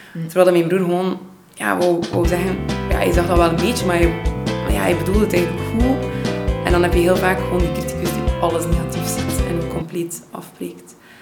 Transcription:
1.80 snare
2.02 snare
2.13 mid tom
2.24 C2 C3 G3 B3 E4 G4, kick, closed hi-hat
2.45 B3 C4 E4 G4 A4, closed hi-hat
2.59 D2
2.68 C2 C3 G3 B3 E4 G4 B4, snare, closed hi-hat
2.90 B1 B3 E4 G4 C5, kick, closed hi-hat
3.13 G1 G3 B3 C4 E4 G4 A4, kick, closed hi-hat
3.34 B1 B3 E4 G4, kick, closed hi-hat
3.57 E2 C3 G3 B3 E4 G4 B4, snare, closed hi-hat
3.79 C2 B3 E4 G4 C5, closed hi-hat
4.02 A1 A3 B3 E4 A4, kick, closed hi-hat
4.24 B3 D4 E4 A4 B4, kick, closed hi-hat
4.36 C2
4.46 B1 A3 B3 E4 A4 C5, snare, closed hi-hat
4.68 A1 B3 E4 F4 A4 D5, kick, closed hi-hat
4.91 G1 A3 B3 E4 A4 B4, closed hi-hat
5.13 A1 B3 C4 E4 A4, kick, snare, closed hi-hat
5.35 B1 A3 B3 E4 A4 B4, snare, closed hi-hat
5.57 G1 B3 C4 E4 A4, closed hi-hat
5.80 B1 B2 F3 B3 D4 G4 B4, kick, closed hi-hat
6.02 B3 C4 D4 G4 A4 B4, closed hi-hat
6.14 C2
6.24 B1 B2 F3 B3 D4 G4 B4, snare, closed hi-hat
6.47 A1 B3 D4 E4 G4 B4 C5, kick, closed hi-hat
6.69 G1 B3 D4 G4 A4 B4, kick, closed hi-hat
6.91 B1 B3 D4 G4 B4, kick, closed hi-hat
7.14 D2 B2 F3 B3 D4 G4 B4, snare, closed hi-hat
7.37 B1 B3 D4 E4 G4 B4 C5, closed hi-hat
7.59 D2 D3 A3 C4 F4 A4 C5, kick, closed hi-hat
7.82 B3 C4 F4 G4 C5, closed hi-hat
7.94 E2
8.04 D2 D3 A3 C4 F4 C5, snare, closed hi-hat
8.27 C2 G3 C4 E4 F4 C5, kick, closed hi-hat
8.49 A1 A3 C4 F4 C5, closed hi-hat
8.72 C2 B3 C4 F4 G4 C5, kick, closed hi-hat
8.94 A1 D3 A3 C4 F4 A4 C5, snare
9.06 snare
9.16 F1 C4 F4 A4 C5, snare
9.28 snare
9.37 C2 C3 E3 G3 B3 C4 E4 G4 B4, kick, closed hi-hat
9.59 G3 C4 E4 A4 B4, closed hi-hat
9.73 D2

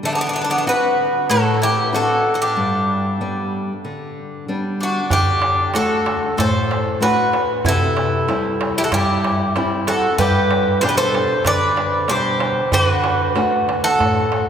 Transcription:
0.03 D3 A3 D4
0.13 B3 D4
0.18 B3 D4
0.27 B3 D4
0.33 B3 D4
0.41 B3 D4
0.50 B3 D4
0.58 B3 D4
0.66 C4 D4 F#4 B4
1.29 A2 F#4 A4
1.62 E4 G4
1.93 C4 D4 F#4 A4
2.34 F#4 A4
2.42 D4 G4
2.57 G2
3.21 G3 B3 D4
3.85 D3
4.48 G3 B3 D4
4.81 D4 F#4
5.10 D3 D4 G4, darbuka dum
5.26 darbuka tek
5.42 darbuka tek
5.74 A3 D4 F#4 A4, darbuka tek
5.90 darbuka tek
6.06 darbuka tek
6.23 darbuka tek
6.37 A2 A4 C5, darbuka tek, darbuka dum
6.71 darbuka tek
7.00 A3 D4 F#4 B4, darbuka tek
7.33 darbuka tek
7.65 C3 E4 A4, darbuka dum
7.81 darbuka tek
7.97 darbuka tek
8.28 G3 C4 E4, darbuka tek
8.45 darbuka tek
8.61 darbuka tek
8.76 E4 G4, darbuka tek
8.84 F#4 A4
8.92 G2 E4 G4, darbuka tek, darbuka dum
9.24 darbuka tek
9.56 G3 C4 E4, darbuka tek
9.87 F#4 A4, darbuka tek
10.18 G2 G4 B4, darbuka dum
10.35 darbuka tek
10.51 darbuka tek
10.81 B2 G3 D4 G4 C5, darbuka tek
10.89 G4 B4
10.97 A4 C5, darbuka tek
11.15 darbuka tek
11.29 darbuka tek
11.44 D3 B4 D5, darbuka tek, darbuka dum
11.77 darbuka tek
12.08 B2 G3 D4 G4 C5, darbuka tek
12.40 darbuka tek
12.72 D3 F#4 B4, darbuka dum
12.89 darbuka tek
13.04 darbuka tek
13.19 darbuka tek
13.35 A3 D4 F#4, darbuka tek
13.53 darbuka tek
13.69 darbuka tek
13.84 F#4 A4, darbuka tek
13.99 A2, darbuka tek, darbuka dum
14.16 darbuka tek
14.32 darbuka tek

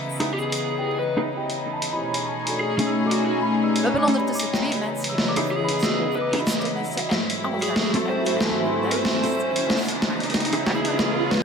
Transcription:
Already playing: C#3 E3 B3 D#4 E4 F#4 C#5 D#5 G#5
0.20 B3 D#4 E4 G#4, closed hi-hat
0.25 B5
0.34 G#4
0.52 closed hi-hat
0.99 B4
1.17 B3 D#4 E4 G#4
1.50 closed hi-hat
1.82 closed hi-hat
1.96 B2 A3 C#4 D#4 G#4
2.10 A3
2.14 closed hi-hat
2.31 G#5
2.47 closed hi-hat
2.61 G#4
2.78 A3 C#4 D#4 G#4, closed hi-hat
3.11 F#4, closed hi-hat
3.26 F#4
3.76 closed hi-hat
4.08 A3 C#4 D#4 G#4, closed hi-hat
4.39 closed hi-hat
4.53 C#3 E3 B3 E4, snare, riser
4.72 closed hi-hat
4.80 D#5
5.04 closed hi-hat
5.18 snare
5.36 B3 D#4 E4 G#4, closed hi-hat
5.51 G#4
5.69 closed hi-hat
5.83 snare
6.15 B4
6.33 B3 D#4 E4 G#4, closed hi-hat
6.47 snare
6.65 closed hi-hat
6.97 closed hi-hat
7.11 G#2 F#3 A3 C4 F#4, snare
7.24 A4
7.30 closed hi-hat
7.62 G#4 E5, closed hi-hat
7.76 G#4, snare
7.83 G#5
7.94 C4 E4 F#4 A4, closed hi-hat
8.09 C5
8.26 C5 C6, closed hi-hat
8.41 snare
8.91 C5, closed hi-hat
9.05 snare
9.23 C4 E4 F#4 A4, closed hi-hat
9.56 closed hi-hat
9.70 C#3 E3 B3 D#4, snare
9.88 closed hi-hat
9.93 C#5
10.02 snare
10.20 closed hi-hat
10.23 D#5, closed hi-hat
10.30 closed hi-hat
10.34 snare, closed hi-hat
10.39 B5, closed hi-hat
10.45 closed hi-hat
10.53 B3 D#4 E4 G#4, closed hi-hat
10.67 G#4, snare
10.85 closed hi-hat
10.99 snare
11.31 B4, snare
11.34 snare
11.37 snare

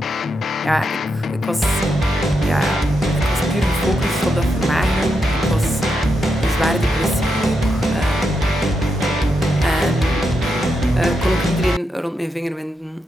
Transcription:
0.02 D2 A2 D3
0.22 D2 A2
0.41 D2 A2 D3
0.63 D2 A2
0.82 D2 A2 D3
1.02 D2 A2
1.23 D2 A2
1.43 D2 A2
1.62 G1 G2 D3 G3, kick, open hi-hat
1.81 G1 G2 D3, snare
2.02 G1 G2 D3 G3, kick, open hi-hat
2.22 G1 G2 D3, snare
2.33 kick
2.42 G1 G2 D3, kick, open hi-hat
2.61 G1 G2 D3 G3, snare
2.82 G1 G2 D3, kick, open hi-hat
3.02 G1 G2 D3, snare
3.21 E1 E2 B2 E3, kick, open hi-hat
3.42 E2 B2, snare
3.62 E1 E2 B2 E3, kick, open hi-hat
3.82 E1 E2 B2, snare
3.92 kick
4.01 A1 E2 B2 E3, kick, open hi-hat
4.22 E1 E2 B2, snare
4.42 E1 E2 B2, kick, open hi-hat
4.61 C#2 E2 B2, snare
4.82 D1 D2 A2 D3, kick, open hi-hat
5.02 D1 D2 A2, snare
5.22 D1 D2 A2 D3, kick, open hi-hat
5.43 D1 D2 A2, snare
5.53 kick
5.63 D1 D2 A2, kick, open hi-hat
5.82 D1 D2 A2 D3, snare
6.02 D1 D2 A2, kick, open hi-hat
6.23 D1 D2 A2, snare
6.43 D1 D2 A2 D3, kick, open hi-hat
6.63 D2 A2, snare
6.82 D1 D2 A2 D3, kick, open hi-hat
7.03 D1 D2 A2, snare
7.13 kick
7.22 G1 D2 A2 D3, kick, open hi-hat
7.42 D1 D2 A2, snare
7.62 D1 D2 A2, kick, open hi-hat
7.82 D1 D2 A2, snare
8.02 G1 G2 D3 G3, kick, open hi-hat
8.22 G1 G2 D3, snare
8.42 G1 G2 D3 G3, kick, open hi-hat
8.62 G1 G2 D3, snare
8.72 kick
8.82 G1 G2 D3, kick, open hi-hat
9.02 G1 G2 D3 G3, snare
9.22 G1 G2 D3, kick, open hi-hat
9.42 G1 G2 D3, snare
9.61 E1 E2 B2 E3, kick, open hi-hat
9.82 E2 B2, snare
10.01 E1 E2 B2 E3, kick, open hi-hat
10.22 E1 E2 B2, snare
10.32 kick
10.42 A1 E2 B2 E3, kick, open hi-hat
10.63 E1 E2 B2, snare
10.83 E1 E2 B2, kick, open hi-hat
11.03 E1 E2 B2, snare
11.22 A1 A2 E3 A3, kick, open hi-hat
11.42 A1 A2 E3, snare
11.62 A1 A2 E3 A3, kick, open hi-hat

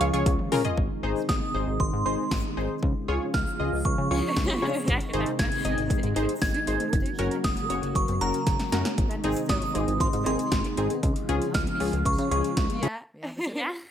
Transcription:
Already playing: C#3 F3 G#3 F4 C#6
0.01 C#2 F4 G#4 C#5 F5, closed hi-hat
0.13 C#2 F4 G#4 C#5, closed hi-hat
0.26 C#2, kick, closed hi-hat, high tom
0.39 mid tom
0.52 C#3 F4 G#4 A#4, mid tom, open hi-hat
0.65 F4 G#4 D#5, closed hi-hat, floor tom
0.77 G#1 C3 D#3 G#3 D#4, kick
1.03 G#1 D#4 G#4 C5
1.29 G#1 D#6, kick, snare
1.54 G#1 D#4 G#4 C5
1.67 G#1
1.80 G#1 C6, kick
1.93 G#2
2.06 G#1 D#4 G#4 C5 C6
2.31 G#1, kick, snare
2.57 G#1 D#4 G#4 C5
2.83 C#2 C#3 F3 G#3 F4, kick
3.08 C#2 F4 G#4 C#5
3.34 C#2 F6, kick, snare
3.60 C#2 F4 G#4 D#5
3.72 C#2
3.85 C#2 C#6, kick
3.98 C#3
4.11 C#2 F4 G#4 C#5 C#6
4.36 C#2, kick, snare
4.62 C#3 F4 G#4 C#5
4.88 G#1 C3 D#3 G#3 D#4, kick, closed hi-hat
5.00 closed hi-hat
5.13 G#1 D#4 G#4 C5, closed hi-hat
5.26 closed hi-hat
5.39 G#1 G#6, kick, snare, closed hi-hat
5.52 closed hi-hat
5.65 G#1 D#4 G#4 D#5, closed hi-hat
5.78 G#1, closed hi-hat
5.90 G#1, kick, closed hi-hat
6.03 G#2, closed hi-hat
6.16 G#1 D#4 G#4 C5, closed hi-hat
6.29 closed hi-hat
6.42 G#1 G#6, kick, snare, closed hi-hat
6.54 closed hi-hat
6.67 G#1 D#4 G#4 C5, closed hi-hat
6.80 closed hi-hat
6.93 F#1 C#3 F#3 A#3 F#4, kick, closed hi-hat
7.06 closed hi-hat
7.19 F#1 C#4 F#4 A#4, closed hi-hat
7.31 closed hi-hat
7.44 F#1 D#6, kick, snare, closed hi-hat
7.57 closed hi-hat
7.70 F#1 C#4 F#4 C#5, closed hi-hat
7.83 F#1, closed hi-hat
7.95 F#1 C#6, kick, closed hi-hat
8.08 F#2, closed hi-hat
8.21 F#1 C#4 F#4 A#4 A#5, closed hi-hat
8.34 closed hi-hat
8.47 F#1, kick, snare, closed hi-hat
8.59 snare, closed hi-hat
8.72 F#2 C#4 F#4 A#4, snare, closed hi-hat
8.85 snare, closed hi-hat
8.98 G#1 C3 D#3 G#3 D#4, kick, closed hi-hat
9.11 closed hi-hat
9.24 G#1 C4 D#4 G#4, closed hi-hat
9.36 closed hi-hat
9.49 G#1 D#6, kick, snare, closed hi-hat
9.62 closed hi-hat
9.75 G#1 C4 D#4 G#4, closed hi-hat
9.88 G#1, closed hi-hat
10.00 G#1 C6, kick, closed hi-hat
10.13 G#2, closed hi-hat
10.26 G#1 C4 D#4 G#4 C6, closed hi-hat
10.39 closed hi-hat
10.52 G#1, kick, snare, closed hi-hat
10.64 closed hi-hat
10.77 G#1 C4 D#4 G#4, closed hi-hat
10.90 closed hi-hat
11.03 C#2 C#3 F3 F4, kick, closed hi-hat
11.16 closed hi-hat
11.29 C#2 C#4 F4 G#4, closed hi-hat
11.42 closed hi-hat
11.54 C#2 F6, kick, snare, closed hi-hat
11.67 closed hi-hat
11.80 C#2 C#4 F4 G#4, open hi-hat
11.93 C#2, closed hi-hat
12.05 C#2 C#6, kick, closed hi-hat
12.18 C#3, closed hi-hat
12.31 C#2 C#4 F4 G#4 C#6, closed hi-hat
12.44 closed hi-hat
12.57 C#2, kick, snare, closed hi-hat
12.70 closed hi-hat
12.83 C#3 C#4 F4 G#4, closed hi-hat

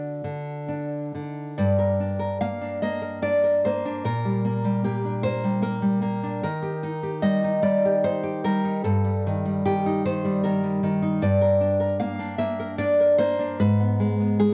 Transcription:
Already playing: D3 D4 F#4
0.24 D3
0.68 D4
1.15 D3
1.58 G2 D5
1.79 A#4
2.00 D4
2.19 A#4
2.41 A#3 F5
2.61 D4
2.82 A#3 D#5
3.02 A#4
3.22 D4 D5
3.44 A#4
3.65 A#3 C5
3.85 D4
4.05 A#2 A#4
4.25 G3
4.45 A#3
4.64 G3
4.84 A#3 G4
5.05 D4
5.23 A#3 C5
5.44 G3
5.62 A#3 A#4
5.82 G3
6.02 A#3
6.23 D4
6.43 D#3 A#4
6.62 G4
6.83 D#4
7.03 G4
7.22 G3 D#5
7.44 D#4
7.62 G3 D5
7.85 G4
8.04 D#4 C5
8.23 G4
8.44 G3 A#4
8.64 D#4
8.84 G2 A4
9.04 G3
9.27 D#3
9.45 G3
9.65 D#3 G4
9.86 D#4
10.05 D#3 C5
10.25 G3
10.43 D#3 A#4
10.63 G3
10.83 D#3
11.02 D#4
11.22 G2 D5
11.41 A#4
11.61 D4
11.80 A#4
12.00 A#3 F5
12.19 D4
12.38 A#3 E5
12.59 A#4
12.78 D4 D5
13.00 A#4
13.18 A#3 C5
13.39 D4
13.60 G#2 B4
13.80 B3
14.00 G#3
14.20 B3
14.40 G#3 G#4

